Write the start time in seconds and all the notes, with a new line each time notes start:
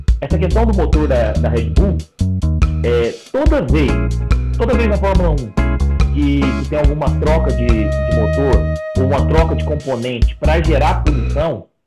0.08 kick, closed hi-hat
0.30 D#2, closed hi-hat
0.51 B1, closed hi-hat
0.73 closed hi-hat
0.93 C#2, kick, cross-stick, closed hi-hat
1.15 closed hi-hat
1.35 D#2, closed hi-hat
1.57 closed hi-hat
1.76 D#2, kick, closed hi-hat
2.00 closed hi-hat
2.19 F#2, closed hi-hat
2.42 D#2, closed hi-hat
2.62 D#2, kick, cross-stick, closed hi-hat
2.84 closed hi-hat
3.04 open hi-hat
3.26 closed hi-hat
3.46 kick, closed hi-hat
3.69 C#2, closed hi-hat
3.88 A#1 G#3 C#4 E4 G#4, closed hi-hat
4.11 closed hi-hat
4.31 B1, kick, cross-stick, closed hi-hat
4.54 closed hi-hat
4.73 C#2 G#3 C#4 E4 G#4, closed hi-hat
4.95 muted clean electric guitar stroke, closed hi-hat
5.15 G#1, kick, closed hi-hat
5.38 closed hi-hat
5.57 B1 G#3 C#4 E4 G#4, closed hi-hat
5.80 C#2, closed hi-hat
6.00 C#2, kick, cross-stick, closed hi-hat
6.22 closed hi-hat
6.42 G#3 C#4 E4 G#4, cross-stick, open hi-hat
6.65 closed hi-hat
6.84 kick, closed hi-hat
7.07 D#2, closed hi-hat
7.27 B1 D#5, closed hi-hat
7.49 closed hi-hat
7.69 C#2, kick, cross-stick, closed hi-hat
7.92 closed hi-hat
8.11 D#2, closed hi-hat
8.33 closed hi-hat
8.53 D#2, kick, closed hi-hat
8.76 closed hi-hat
8.95 F#2, closed hi-hat
9.18 D#2, closed hi-hat
9.38 D#2, kick, cross-stick, closed hi-hat
9.60 closed hi-hat
9.80 open hi-hat
10.02 closed hi-hat
10.22 kick, closed hi-hat
10.44 C#2, closed hi-hat
10.64 A#1, closed hi-hat
10.87 closed hi-hat
11.07 B1, kick, cross-stick, closed hi-hat
11.30 closed hi-hat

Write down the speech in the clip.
Essa questão do motor da, da Red Bull, é, toda vez, toda vez na Fórmula 1 que, que tem alguma troca de, de motor ou uma troca de componente para gerar punição